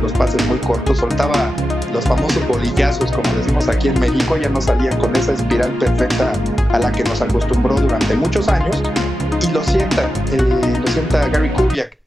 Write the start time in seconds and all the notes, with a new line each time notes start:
Already playing: C3 G#3 A#3 D#4
0.15 G#1 F4, kick, closed hi-hat
0.27 D#4, closed hi-hat
0.39 G#1, snare, closed hi-hat
0.51 D#4
0.63 C2, closed hi-hat
0.74 closed hi-hat
0.86 C#2 C#3 F3 F4 G#4, kick, closed hi-hat
0.99 F4
1.10 C#2 D#4, closed hi-hat
1.22 D#4, closed hi-hat
1.34 C#2 F4, snare, closed hi-hat
1.58 C#2, closed hi-hat
1.70 D#4, closed hi-hat
1.82 closed hi-hat
2.05 C#2 F4, kick, closed hi-hat
2.18 D#4, closed hi-hat
2.29 C#2, snare, closed hi-hat
2.42 D#4
2.53 G#1, closed hi-hat
2.65 closed hi-hat
2.77 B1 F#3 B3 D#4 F#4, kick, closed hi-hat
2.89 F4
3.01 B1 D#4, closed hi-hat
3.13 D#4, closed hi-hat
3.24 B1 F4, snare, closed hi-hat
3.48 B1, kick, closed hi-hat
3.60 D#4, closed hi-hat
3.72 kick, closed hi-hat
3.96 B1 F4, kick, closed hi-hat
4.08 D#4, closed hi-hat
4.20 B1, snare, closed hi-hat
4.32 D#4
4.44 G#1, closed hi-hat
4.55 closed hi-hat
4.67 A#1 G#3 A#3 F4 G#4, kick, closed hi-hat
4.79 F4
4.91 A#1 D#4, closed hi-hat
5.03 D#4, closed hi-hat
5.15 A#1 F4, snare, closed hi-hat
5.39 A#1, closed hi-hat
5.51 D#4, closed hi-hat
5.63 closed hi-hat
5.86 A#1 F4, kick, closed hi-hat
5.98 D#4, closed hi-hat
6.10 A#1, snare, closed hi-hat
6.22 D#4
6.34 G1, closed hi-hat
6.46 closed hi-hat
6.58 G#1 C3 A#3 D#4 G#4, kick, closed hi-hat
6.70 F4
6.82 G#1 D#4, closed hi-hat
6.94 D#4, closed hi-hat
7.05 G#1 F4, snare, closed hi-hat
7.29 G#1, kick, closed hi-hat
7.41 D#4, closed hi-hat
7.53 kick, closed hi-hat
7.77 G#1 F4, kick, closed hi-hat
7.89 D#4, closed hi-hat
8.01 G#1, snare, closed hi-hat
8.13 D#4
8.25 C2, closed hi-hat
8.36 closed hi-hat
8.48 C#2 C#3 F3 F4 G#4, kick, closed hi-hat
8.60 F4
8.72 C#2 D#4, closed hi-hat
8.84 D#4, closed hi-hat
8.96 C#2 F4, snare, closed hi-hat
9.20 C#2, closed hi-hat
9.32 D#4, closed hi-hat
9.44 closed hi-hat
9.67 C#2 F4, kick, closed hi-hat
9.80 D#4, closed hi-hat
9.91 C#2, snare, closed hi-hat
10.04 D#4
10.15 G#1, closed hi-hat
10.27 closed hi-hat
10.39 B1 F#3 B3 D#4 F#4, kick, closed hi-hat
10.51 F4
10.63 B1 D#4, closed hi-hat
10.75 D#4, closed hi-hat
10.86 B1 F4, snare, closed hi-hat
11.10 B1, kick, closed hi-hat
11.22 D#4, closed hi-hat
11.34 kick, closed hi-hat
11.58 B1 F4, kick, closed hi-hat
11.70 D#4, closed hi-hat